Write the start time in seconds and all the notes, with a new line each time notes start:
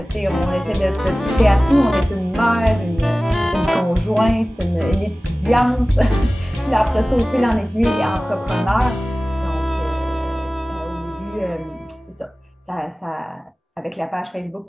0.09 D2, hi-hat pedal, ride
0.29 E3 G3 C#4 E4, ride
0.33 C4
0.42 A1 E3 C#4, ride
0.63 G2 E3
0.73 C#2 C#3, hi-hat pedal, ride
0.78 G3
0.95 D3 B3, ride
1.06 D2 C#3 F3 G#3 B3 C4 E4, ride
1.18 F3 D4
1.25 D3 A3 C4 F4, muted upright bass stroke, snare
1.29 E3 C4
1.37 B1 D3 B3, hi-hat pedal, ride
1.58 G3 E4
1.69 C2 A3 F4, ride
1.81 snare
1.91 F3 D4, snare
2.02 E2, hi-hat pedal, ride
2.34 F2 F3 C4 D#4 G#4, ride
2.55 ride
2.66 G2, hi-hat pedal, ride
2.98 A#2 F3, ride
3.02 D4
3.20 G3 E4
3.30 G#2 G#3 F4, hi-hat pedal, ride
3.42 F2
3.52 D2 F3 D#4
3.63 C3 G3, ride
3.67 E4
3.96 A2, hi-hat pedal, ride
4.16 G3 B3 E4, ride
4.28 G2, ride
4.48 muted upright bass stroke
4.60 F2, hi-hat pedal, ride
4.80 G3 B3 E4, ride
4.92 E2, ride
5.24 D2, hi-hat pedal, ride
5.45 E3 A#3 D4, ride
5.56 C2, ride
5.78 kick
5.89 G1, hi-hat pedal
6.00 snare
6.10 F3 A3 D4 G4, snare
6.22 F1, kick, crash
6.53 C2 F3 D4, hi-hat pedal, ride
6.86 D2 F3, ride
6.90 C4
6.97 C2
7.07 A1
7.18 E2 F3, hi-hat pedal, ride
7.23 D4
7.37 G#3 B3 F4
7.51 F2, ride
7.83 G2 G#3 B3 D#4 F4, hi-hat pedal, ride
8.15 G#2 F3 C#4, ride
8.46 A#2 G#3, snare, hi-hat pedal, ride
8.51 D#4
8.68 kick, ride
8.78 C2 G2 G3 B3 E4, kick, crash
8.82 E4
9.01 cymbal swell